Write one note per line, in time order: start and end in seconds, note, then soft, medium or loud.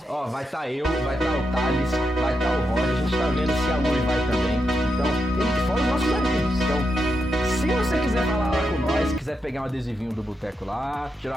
0.84 8.50 B1 medium
0.84 8.48 F#3 medium
0.84 8.48 B3 medium
0.84 0.98 D#4 loud
0.84 9.18 D#4 medium
0.84 0.98 F#4 medium
0.84 0.98 B4 medium
0.84 8.48 B4 medium
0.84 0.98 D#5 loud
0.84 4.64 D#5 medium
0.84 9.18 D#6 medium
1.20 1.34 D#4 medium
1.20 1.34 F#4 medium
1.20 1.34 B4 medium
1.20 1.34 D#5 loud
1.56 1.78 D#4 loud
1.56 1.78 F#4 medium
1.56 1.78 B4 medium
1.56 1.78 D#5 loud
1.92 2.06 D#4 medium
1.92 2.06 F#4 medium
1.92 2.06 B4 medium
1.92 2.06 D#5 medium
2.16 2.30 D#4 medium
2.16 2.30 F#4 medium
2.16 2.30 B4 medium
2.16 2.30 D#5 medium
2.40 2.54 D#4 medium
2.40 2.54 F#4 medium
2.40 2.54 B4 medium
2.40 2.54 D#5 loud
2.76 2.90 D#4 medium
2.76 2.90 F#4 medium
2.76 2.90 B4 medium
2.76 2.90 D#5 loud
3.12 3.26 D#4 medium
3.12 3.26 F#4 medium
3.12 3.26 B4 medium
3.12 3.26 D#5 loud
3.48 3.70 D#4 medium
3.48 3.70 F#4 medium
3.48 3.70 B4 medium
3.48 3.70 D#5 loud
3.84 3.98 D#4 medium
3.84 3.98 F#4 medium
3.84 3.98 B4 medium
3.84 3.98 D#5 medium
4.08 4.22 D#4 medium
4.08 4.22 F#4 medium
4.08 4.22 B4 medium
4.08 4.22 D#5 medium
4.32 4.46 D#4 loud
4.32 4.46 F#4 medium
4.32 4.46 B4 medium
4.32 4.46 D#5 loud
4.68 4.82 D#4 loud
4.68 4.82 F#4 medium
4.68 4.82 B4 medium
4.68 9.18 C#5 medium
4.68 4.82 D#5 loud
5.04 5.18 D#4 medium
5.04 5.18 F#4 medium
5.04 5.18 B4 medium
5.04 5.18 D#5 loud
5.40 5.62 D#4 medium
5.40 5.62 F#4 medium
5.40 5.62 B4 medium
5.40 5.62 D#5 loud
5.76 5.90 D#4 medium
5.76 5.90 F#4 medium
5.76 5.90 B4 medium
5.76 5.90 D#5 medium
6.00 6.14 D#4 medium
6.00 6.14 F#4 medium
6.00 6.14 B4 medium
6.00 6.14 D#5 medium
6.24 6.38 D#4 medium
6.24 6.38 F#4 medium
6.24 6.38 B4 medium
6.24 6.38 D#5 loud
6.60 6.74 D#4 loud
6.60 6.74 F#4 medium
6.60 6.74 B4 medium
6.60 6.74 D#5 loud
6.96 7.10 D#4 medium
6.96 7.10 F#4 medium
6.96 7.10 B4 medium
6.96 7.10 D#5 loud
7.32 7.54 D#4 medium
7.32 7.54 F#4 medium
7.32 7.54 B4 medium
7.32 7.54 D#5 loud
7.68 7.82 D#4 medium
7.68 7.82 F#4 medium
7.68 7.82 B4 medium
7.68 7.82 D#5 medium
7.92 8.06 D#4 medium
7.92 8.06 F#4 medium
7.92 8.06 B4 medium
7.92 8.06 D#5 medium
8.16 8.30 D#4 medium
8.16 8.30 F#4 medium
8.16 8.30 B4 medium
8.16 8.30 D#5 loud
8.52 9.18 C#2 medium
8.52 9.18 G#3 medium
8.52 9.18 C#4 medium
8.52 8.66 E4 medium
8.52 9.18 E4 medium
8.52 8.66 G#4 medium
8.52 8.66 C#5 medium
8.52 8.66 D#5 loud
8.88 9.02 E4 medium
8.88 9.02 G#4 medium
8.88 9.02 C#5 medium
8.88 9.02 D#5 loud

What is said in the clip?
Ó, vai estar tá eu, vai estar tá o Thales, vai estar tá o Roger. A gente tá vendo se a Lui vai também. Então, e fora os nossos amigos. Então, se você quiser falar lá com nós, quiser pegar um adesivinho do boteco lá, tirar